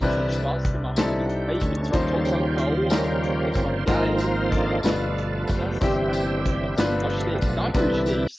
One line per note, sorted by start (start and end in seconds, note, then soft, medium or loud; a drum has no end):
0.00 1.58 C2 medium
0.00 0.94 C3 medium
0.00 0.43 D3 soft
0.00 0.44 E3 soft
0.00 0.63 G3 medium
0.00 0.64 C4 medium
0.00 0.64 D4 medium
0.00 0.64 E4 medium
0.00 0.44 B4 medium
0.00 0.65 B4 medium
0.00 kick medium
0.00 crash medium
0.00 tambourine soft
0.32 closed hi-hat soft
0.32 tambourine medium
0.65 kick medium
0.65 closed hi-hat medium
0.96 1.26 D3 soft
0.96 1.27 E3 soft
0.96 1.60 G3 medium
0.96 1.60 C4 medium
0.96 1.61 D4 medium
0.96 1.05 D#4 soft
0.96 1.61 A4 medium
0.96 1.27 B4 soft
0.96 snare loud
0.96 closed hi-hat medium
0.96 tambourine medium
1.05 1.64 E4 medium
1.22 1.29 F#4 soft
1.29 1.63 G4 medium
1.29 closed hi-hat soft
1.60 1.92 D2 medium
1.60 2.55 C#4 medium
1.60 2.28 A4 medium
1.60 kick medium
1.60 closed hi-hat medium
1.60 tambourine soft
1.92 3.51 D#2 medium
1.92 3.53 C#3 medium
1.92 2.87 D#3 soft
1.92 2.00 F3 medium
1.92 3.54 F3 soft
1.92 3.54 G3 soft
1.92 2.56 C#4 medium
1.92 2.56 D#4 medium
1.92 2.57 F4 medium
1.92 3.84 C5 medium
1.92 2.57 C5 medium
1.92 kick loud
1.92 closed hi-hat medium
1.92 tambourine soft
1.99 2.59 G3 medium
2.25 2.59 G4 medium
2.25 closed hi-hat soft
2.25 tambourine medium
2.57 2.91 F4 medium
2.57 closed hi-hat medium
2.89 3.53 G3 medium
2.89 3.84 A#3 medium
2.89 3.54 C#4 medium
2.89 3.84 C#4 medium
2.89 3.54 D#4 medium
2.89 3.54 F4 medium
2.89 3.59 G4 medium
2.89 3.55 A#4 medium
2.89 snare medium
2.89 closed hi-hat medium
2.89 tambourine medium
3.24 closed hi-hat soft
3.54 3.85 G1 medium
3.54 3.84 C#3 soft
3.54 3.84 F3 soft
3.54 3.85 G3 soft
3.54 3.85 C4 soft
3.54 kick medium
3.54 closed hi-hat soft
3.54 tambourine soft
3.86 4.81 G#1 medium
3.86 4.81 G#2 medium
3.86 4.80 F3 soft
3.86 4.50 G#3 medium
3.86 4.81 A#3 soft
3.86 4.50 C4 medium
3.86 4.81 C4 medium
3.86 4.51 D#4 medium
3.86 4.81 D#4 medium
3.86 4.51 F4 medium
3.86 4.17 A#4 medium
3.86 4.51 A#4 medium
3.86 kick medium
3.86 closed hi-hat medium
3.86 tambourine soft
4.18 4.53 C5 medium
4.18 closed hi-hat soft
4.18 tambourine medium
4.50 5.45 D4 medium
4.50 5.45 F4 medium
4.50 5.42 A4 medium
4.50 kick medium
4.50 closed hi-hat medium
4.83 5.45 G1 medium
4.83 5.77 B2 medium
4.83 5.78 F3 soft
4.83 5.47 G3 medium
4.83 5.78 A3 soft
4.83 5.47 B3 medium
4.83 5.78 B3 medium
4.83 5.47 D4 medium
4.83 5.48 F4 medium
4.83 5.48 B4 medium
4.83 snare loud
4.83 closed hi-hat medium
4.83 tambourine medium
5.18 closed hi-hat soft
5.44 5.50 A4 medium
5.44 tambourine soft
5.48 5.79 F#1 medium
5.48 5.79 G4 medium
5.48 kick medium
5.48 closed hi-hat soft
5.81 6.74 G1 medium
5.81 6.74 G2 soft
5.81 7.39 C3 medium
5.81 6.74 E3 soft
5.81 6.75 G3 soft
5.81 6.44 C4 medium
5.81 6.75 C4 medium
5.81 6.44 E4 medium
5.81 7.38 G4 medium
5.81 6.45 G4 medium
5.81 7.39 E5 medium
5.81 kick loud
5.81 closed hi-hat medium
5.81 tambourine soft
6.13 closed hi-hat soft
6.13 tambourine medium
6.45 kick medium
6.45 closed hi-hat medium
6.77 7.38 G1 medium
6.77 7.71 G2 medium
6.77 7.71 F3 soft
6.77 7.40 G3 medium
6.77 7.71 A3 soft
6.77 7.40 B3 medium
6.77 7.71 B3 soft
6.77 7.41 D4 medium
6.77 7.41 F4 medium
6.77 7.41 B4 medium
6.77 snare medium
6.77 closed hi-hat medium
6.77 tambourine medium
7.10 closed hi-hat soft
7.41 7.72 B1 medium
7.41 kick medium
7.41 closed hi-hat medium
7.41 tambourine soft
7.74 8.28 C2 medium
7.74 8.28 C3 medium
7.74 8.28 D3 soft
7.74 8.28 E3 soft
7.74 8.28 G3 medium
7.74 8.28 B3 medium
7.74 8.28 C4 medium
7.74 7.82 D4 soft
7.74 8.28 E4 medium
7.74 8.06 A4 medium
7.74 8.28 B4 medium
7.74 kick loud
7.74 closed hi-hat medium
7.74 tambourine soft
7.82 8.28 E4 medium
8.06 8.28 G4 medium
8.06 closed hi-hat soft
8.06 tambourine medium